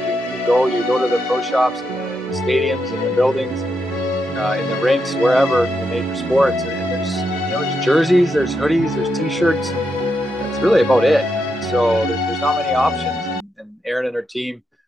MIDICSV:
0, 0, Header, 1, 5, 480
1, 0, Start_track
1, 0, Key_signature, 3, "minor"
1, 0, Tempo, 810811
1, 1362, Time_signature, 4, 2, 24, 8
1, 7935, End_track
2, 0, Start_track
2, 0, Title_t, "Violin section"
2, 0, Program_c, 0, 48
2, 0, Note_on_c, 0, 76, 71
2, 380, Note_off_c, 0, 76, 0
2, 402, Note_on_c, 0, 78, 75
2, 1122, Note_off_c, 0, 78, 0
2, 1363, Note_on_c, 0, 69, 70
2, 1586, Note_off_c, 0, 69, 0
2, 1601, Note_on_c, 0, 71, 77
2, 2081, Note_off_c, 0, 71, 0
2, 2320, Note_on_c, 0, 73, 60
2, 2544, Note_off_c, 0, 73, 0
2, 2561, Note_on_c, 0, 73, 68
2, 3018, Note_off_c, 0, 73, 0
2, 3051, Note_on_c, 0, 76, 79
2, 3526, Note_off_c, 0, 76, 0
2, 3764, Note_on_c, 0, 76, 66
2, 4219, Note_off_c, 0, 76, 0
2, 4240, Note_on_c, 0, 78, 86
2, 4937, Note_off_c, 0, 78, 0
2, 5198, Note_on_c, 0, 69, 69
2, 5423, Note_off_c, 0, 69, 0
2, 5435, Note_on_c, 0, 71, 69
2, 6159, Note_off_c, 0, 71, 0
2, 6159, Note_on_c, 0, 73, 68
2, 6510, Note_on_c, 0, 76, 79
2, 6520, Note_off_c, 0, 73, 0
2, 6874, Note_on_c, 0, 78, 91
2, 6876, Note_off_c, 0, 76, 0
2, 7935, Note_off_c, 0, 78, 0
2, 7935, End_track
3, 0, Start_track
3, 0, Title_t, "String section"
3, 0, Program_c, 1, 48
3, 0, Note_on_c, 1, 59, 54
3, 0, Note_on_c, 1, 66, 55
3, 0, Note_on_c, 1, 69, 49
3, 0, Note_on_c, 1, 73, 51
3, 0, Note_on_c, 1, 74, 63
3, 149, Note_off_c, 1, 73, 0
3, 159, Note_on_c, 1, 71, 48
3, 1336, Note_off_c, 1, 74, 0
3, 1337, Note_off_c, 1, 59, 0
3, 1342, Note_off_c, 1, 66, 0
3, 1349, Note_off_c, 1, 71, 0
3, 1353, Note_on_c, 1, 54, 57
3, 1356, Note_on_c, 1, 76, 62
3, 1357, Note_on_c, 1, 64, 52
3, 1358, Note_on_c, 1, 61, 50
3, 5174, Note_off_c, 1, 54, 0
3, 5174, Note_off_c, 1, 69, 0
3, 5175, Note_off_c, 1, 76, 0
3, 5176, Note_off_c, 1, 61, 0
3, 5193, Note_on_c, 1, 61, 51
3, 5194, Note_on_c, 1, 49, 57
3, 5195, Note_on_c, 1, 80, 64
3, 5197, Note_on_c, 1, 66, 56
3, 6856, Note_off_c, 1, 64, 0
3, 6861, Note_off_c, 1, 49, 0
3, 6862, Note_off_c, 1, 80, 0
3, 6876, Note_on_c, 1, 69, 65
3, 7935, Note_off_c, 1, 61, 0
3, 7935, Note_off_c, 1, 66, 0
3, 7935, Note_off_c, 1, 69, 0
3, 7935, End_track
4, 0, Start_track
4, 0, Title_t, "Grand piano"
4, 0, Program_c, 2, 0
4, 0, Control_c, 2, 64, 127
4, 0, Note_on_c, 2, 47, 51
4, 0, Note_on_c, 2, 54, 43
4, 0, Note_on_c, 2, 62, 39
4, 0, Note_on_c, 2, 66, 40
4, 154, Note_off_c, 2, 54, 0
4, 163, Note_on_c, 2, 54, 36
4, 395, Note_off_c, 2, 62, 0
4, 404, Note_on_c, 2, 62, 43
4, 639, Note_off_c, 2, 66, 0
4, 648, Note_on_c, 2, 66, 37
4, 874, Note_off_c, 2, 62, 0
4, 883, Note_on_c, 2, 62, 39
4, 1097, Note_off_c, 2, 47, 0
4, 1099, Note_off_c, 2, 54, 0
4, 1119, Note_on_c, 2, 54, 45
4, 1343, Note_off_c, 2, 66, 0
4, 1347, Note_off_c, 2, 54, 0
4, 1348, Note_off_c, 2, 62, 0
4, 1356, Note_on_c, 2, 54, 50
4, 1370, Control_c, 2, 64, 0
4, 1465, Control_c, 2, 64, 127
4, 1599, Note_on_c, 2, 61, 37
4, 1824, Note_off_c, 2, 54, 0
4, 1833, Note_on_c, 2, 54, 37
4, 2063, Note_off_c, 2, 61, 0
4, 2071, Note_on_c, 2, 61, 41
4, 2307, Note_off_c, 2, 54, 0
4, 2316, Note_on_c, 2, 54, 42
4, 2546, Note_off_c, 2, 61, 0
4, 2555, Note_on_c, 2, 61, 38
4, 2784, Note_off_c, 2, 54, 0
4, 2793, Note_on_c, 2, 54, 42
4, 3025, Note_off_c, 2, 61, 0
4, 3034, Note_on_c, 2, 61, 41
4, 3269, Note_off_c, 2, 54, 0
4, 3278, Note_on_c, 2, 54, 54
4, 3509, Note_off_c, 2, 61, 0
4, 3518, Note_on_c, 2, 61, 39
4, 3748, Note_off_c, 2, 54, 0
4, 3757, Note_on_c, 2, 54, 42
4, 3992, Note_off_c, 2, 61, 0
4, 4001, Note_on_c, 2, 61, 42
4, 4231, Note_off_c, 2, 54, 0
4, 4240, Note_on_c, 2, 54, 44
4, 4473, Note_off_c, 2, 61, 0
4, 4482, Note_on_c, 2, 61, 40
4, 4708, Note_off_c, 2, 54, 0
4, 4717, Note_on_c, 2, 54, 43
4, 4955, Note_off_c, 2, 61, 0
4, 4964, Note_on_c, 2, 61, 45
4, 5185, Note_off_c, 2, 54, 0
4, 5196, Note_off_c, 2, 61, 0
4, 5201, Note_on_c, 2, 49, 57
4, 5208, Control_c, 2, 64, 0
4, 5302, Control_c, 2, 64, 127
4, 5440, Note_on_c, 2, 56, 38
4, 5680, Note_on_c, 2, 61, 40
4, 5921, Note_on_c, 2, 66, 42
4, 6152, Note_off_c, 2, 56, 0
4, 6161, Note_on_c, 2, 56, 47
4, 6388, Note_off_c, 2, 61, 0
4, 6396, Note_on_c, 2, 61, 41
4, 6633, Note_off_c, 2, 66, 0
4, 6642, Note_on_c, 2, 66, 44
4, 6858, Note_off_c, 2, 49, 0
4, 6860, Note_off_c, 2, 56, 0
4, 6865, Note_off_c, 2, 61, 0
4, 6875, Note_off_c, 2, 66, 0
4, 6882, Note_on_c, 2, 54, 53
4, 6891, Control_c, 2, 64, 0
4, 6979, Control_c, 2, 64, 127
4, 7123, Note_on_c, 2, 61, 45
4, 7365, Note_on_c, 2, 69, 42
4, 7598, Note_on_c, 2, 73, 41
4, 7835, Note_off_c, 2, 61, 0
4, 7844, Note_on_c, 2, 61, 38
4, 7935, Note_off_c, 2, 54, 0
4, 7935, Note_off_c, 2, 61, 0
4, 7935, Note_off_c, 2, 69, 0
4, 7935, Note_off_c, 2, 73, 0
4, 7935, End_track
5, 0, Start_track
5, 0, Title_t, "Cello section"
5, 0, Program_c, 3, 48
5, 1358, Note_on_c, 3, 42, 62
5, 1696, Note_off_c, 3, 42, 0
5, 1720, Note_on_c, 3, 45, 54
5, 2057, Note_off_c, 3, 45, 0
5, 2081, Note_on_c, 3, 42, 61
5, 2538, Note_off_c, 3, 42, 0
5, 2556, Note_on_c, 3, 49, 69
5, 3255, Note_off_c, 3, 49, 0
5, 3278, Note_on_c, 3, 42, 74
5, 3616, Note_off_c, 3, 42, 0
5, 3638, Note_on_c, 3, 40, 63
5, 3977, Note_off_c, 3, 40, 0
5, 3998, Note_on_c, 3, 42, 68
5, 4477, Note_on_c, 3, 49, 65
5, 4480, Note_off_c, 3, 42, 0
5, 4936, Note_off_c, 3, 49, 0
5, 4960, Note_on_c, 3, 38, 66
5, 5184, Note_off_c, 3, 38, 0
5, 5198, Note_on_c, 3, 37, 86
5, 5536, Note_off_c, 3, 37, 0
5, 5559, Note_on_c, 3, 42, 62
5, 5897, Note_off_c, 3, 42, 0
5, 5925, Note_on_c, 3, 37, 67
5, 6380, Note_off_c, 3, 37, 0
5, 6402, Note_on_c, 3, 44, 71
5, 6858, Note_off_c, 3, 44, 0
5, 6884, Note_on_c, 3, 42, 73
5, 7339, Note_off_c, 3, 42, 0
5, 7482, Note_on_c, 3, 40, 63
5, 7818, Note_off_c, 3, 40, 0
5, 7841, Note_on_c, 3, 42, 66
5, 7935, Note_off_c, 3, 42, 0
5, 7935, End_track
0, 0, End_of_file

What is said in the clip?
You you go you go to the pro shops in the in the stadiums in the buildings and uh, in the rinks wherever in the major sports, and there's you know, there's jerseys, there's hoodies, there's t-shirts, and that's really about it. So there's there's not many options. And and Erin and her team